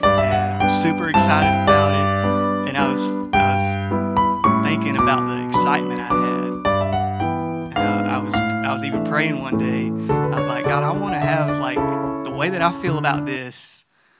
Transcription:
<<
  \new Staff \with { instrumentName = "Grand piano" } { \time 3/4 \key g \major \tempo 4 = 109 d''16 e''16 fis''8 g''4 a''8 g''8 | d''2. | \key d \major g''4. b''8 cis'''4 | d'''4 b''4 d'''4 |
d''16 e''16 fis''8 g''4 eis''4 | f''4 e''4 r4 | <d' fis' a'>16 b'16 cis''8 <fis' a' d''>8. fis''16 e''8 d''8 | <cis' e' a'>2. | }
  \new Staff \with { instrumentName = "Grand piano" } { \time 3/4 \key g \major g,4 <g b d'>4 <g, g c' e'>4 | g,4 <g b d'>4 <g b d'>4 | \key d \major g,4 <g b e'>4 <a, g cis' e'>4 | b,4 <fis b d'>4 <fis b d'>4 |
g,4 <e b e'>4 <gis, gis b d'>4 | a,4 <e a d'>4 <a, e a cis'>4 | d8 d'8 d8 d'8 d8 d'8 | cis8 cis'8 cis8 cis'8 d8 d'8 | }
>>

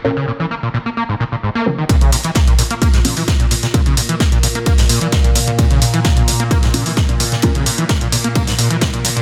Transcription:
<<
  \new Staff \with { instrumentName = "Synth stab" } { \time 4/4 \key bes \minor \tempo 4 = 130 <des' f' bes'>8 r2. <des' f' bes'>16 r16 | <des' f' bes'>8 r2 <des' f' bes'>16 r4 r16 | <des' f' bes'>8 r2. r8 | <des' f' bes'>8 r2 <des' f' bes'>16 r4 r16 |
<des' f' bes'>8 r2. r8 | }
  \new Staff \with { instrumentName = "Acid bass" } { \clef bass \time 4/4 \key bes \minor bes,16 des16 bes,16 e16 bes16 bes,16 bes,16 bes16 bes16 aes,16 bes,16 bes,16 aes,16 bes16 bes,16 ees16 | bes,16 des16 bes,16 e16 bes16 bes,16 bes,16 bes16 bes16 aes,16 bes,16 e16 aes,16 bes,16 bes,16 bes,16 | bes,16 des16 bes,16 e16 bes16 bes,16 bes,16 bes16 bes16 aes,16 bes,16 e16 aes,16 bes,16 bes,16 bes,16 | bes,16 des16 bes,16 e16 bes16 bes,16 bes,16 bes16 bes16 aes,16 bes,16 e16 aes,16 bes,16 bes,16 bes,16 |
bes,16 des16 bes,16 e16 bes16 bes,16 bes,16 bes16 bes16 aes,16 bes,16 e16 aes,16 bes,16 bes,16 bes,16 | }
  \new Staff \with { instrumentName = "Synth drone" } { \clef bass \time 4/4 \key bes \minor r1 | bes,1~ | bes,1~ | bes,1~ |
bes,1 | }
  \new DrumStaff \with { instrumentName = "Drums" } \drummode { \time 4/4 r4 r4 r4 r4 | <hh bd cymr toml>16 hh16 <hho cymr toml>16 <hh cymr>16 <hh bd cymr sn toml>16 <hh cymr>16 <hho cymr toml>16 hh16 <hh bd cymr toml>16 <hh sn>16 <hho cymr toml>16 <hho cymr>16 <hh bd cymr sn toml>16 hh16 <hho cymr toml>16 <hh sn>16 | <hh bd cymr toml>16 hh16 <hho cymr toml>16 hh16 <hh bd cymr sn toml>16 hh16 <hho cymr toml>16 hh16 <hh bd cymr toml>16 <hho sn>16 <hho cymr toml>16 hh16 <hh bd cymr sn toml>16 hh16 <hho cymr toml>16 hh16 | <hh bd cymr toml>16 hh16 <hho cymr toml>16 <hh cymr>16 <hh bd cymr sn toml>16 <hh cymr>16 <hho cymr toml>16 hh16 <hh bd cymr toml>16 <hh sn>16 <hho cymr toml>16 <hho cymr>16 <hh bd cymr sn toml>16 hh16 <hho cymr toml>16 <hh sn>16 |
<hh bd cymr toml>16 hh16 <hho cymr toml>16 hh16 <hh bd cymr sn toml>16 hh16 <hho cymr toml>16 hh16 <hh bd cymr toml>16 <hho sn>16 <hho cymr toml>16 hh16 <hh bd cymr sn toml>16 hh16 <hho cymr toml>16 hh16 | }
>>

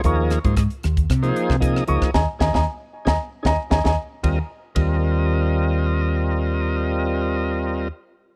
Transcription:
<<
  \new Staff \with { instrumentName = "Grand piano" } { \time 4/4 \key ees \mixolydian \tempo 4 = 115 des'''4 r2 r8 des'''8 | <ees'' aes'' bes''>16 r16 <ees'' aes'' bes''>16 <ees'' aes'' bes''>16 r8. <ees'' aes'' bes''>16 r8 <ees'' aes'' bes''>16 r16 <ees'' aes'' bes''>16 <ees'' aes'' bes''>16 r8 | r1 | r1 | }
  \new Staff \with { instrumentName = "Tonewheel organ" } { \time 4/4 \key ees \mixolydian <f bes ees' aes' bes'>8. <f bes ees' aes' c''>16 <aes' ees''>16 r4 <f bes ees' aes' c''>8. <f bes ees' aes' ees''>8 <f bes ees' aes' ees''>8 | <des' ees' aes'>16 r16 <des' ees' aes'>16 <des' ees' aes'>16 r8. <des' ees' aes'>16 r8 <des' ees' aes'>16 r16 <des' ees' aes'>16 <des' ees' aes'>16 r8 | <g c' f' bes' ees''>16 r8. <g c' f' bes' ees''>2.~ | <g c' f' bes' ees''>1 | }
  \new Staff \with { instrumentName = "Fretless electric bass" } { \clef bass \time 4/4 \key ees \mixolydian ees,8. aes,8 r16 ees,8 c8 r16 c8. des,16 r16 | ees,16 r16 ees,16 ees,16 r8. ees,16 r8 ees,16 r16 ees,16 ees,16 r8 | ees,16 r8. ees,2.~ | ees,1 | }
  \new DrumStaff \with { instrumentName = "Drums" } \drummode { \time 4/4 <hh bd>8 <hh ss>16 <hh bd>16 <hh bd ss>16 hh16 <hh ss>16 <hh bd>16 <hh bd ss>16 hh16 hh16 <bd ss>16 <hh bd>16 ss16 hh16 <bd ss>16 | <bd sn>8 <bd sn>16 <bd sn>16 r8. <bd sn>16 r8 <bd sn>8 <bd sn>16 <bd sn>8. | <bd cymr>4 <bd cymr>4 r4 r4 | r4 r4 r4 r4 | }
>>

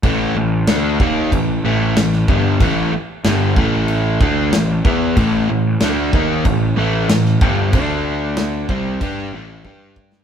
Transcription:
<<
  \new Staff \with { instrumentName = "Overdriven electric guitar" } { \clef bass \time 4/4 \key a \minor \tempo 4 = 94 <a, e a>8 <a, e>8 <d a d'>8 <dis bes dis'>8 <a, e>8 <a, e a>8 <a, e>8 <g, d g>8 | <a, e a>8 r8 <g, d g>8 <a, e a>4 <d a d'>8 <a, e>8 <e b e'>8 | <a, e a>8 <a, e>8 <d a d'>8 <dis bes dis'>8 <a, e>8 <a, e a>8 <a, e>8 <g, d g>8 | <d a d'>4. <c g c'>8 <g d' g'>8 <a, e a>8 <g d' g'>4 | }
  \new Staff \with { instrumentName = "Picked electric bass" } { \clef bass \time 4/4 \key a \minor a,,8 a,,8 d,8 dis,8 a,,8 a,,8 a,,8 g,,8 | a,,8 r8 g,,8 a,,4 d,8 a,,8 e,8 | a,,8 a,,8 d,8 dis,8 a,,8 a,,8 a,,8 g,,8 | d,4. c,8 g,8 a,,8 g,4 | }
  \new DrumStaff \with { instrumentName = "Drums" } \drummode { \time 4/4 <cymc bd>4 <cymc sn>8 bd8 <cymc bd>4 <cymc sn>16 sn16 bd8 | <cymc bd>4 <cymc sn>8 bd8 cymc8 bd8 <cymc sn>8 bd8 | <cymc bd>4 <cymc sn>8 bd8 <cymc bd>4 <cymc sn>16 sn16 bd8 | <cymc bd>4 <cymc sn>8 bd8 <cymc bd>4 bd8 bd16 sn16 | }
>>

